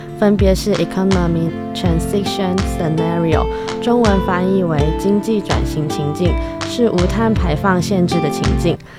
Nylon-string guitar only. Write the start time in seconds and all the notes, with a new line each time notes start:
Already playing: F4
0.31 E4
2.26 G4
2.98 A4
3.33 A4
4.07 B4
4.80 A4
5.90 G4
6.27 E4
8.12 G4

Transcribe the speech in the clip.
分别是 Economy Transition Scenario（ 中文翻译为经济转型情境），是无碳排放限制的情境；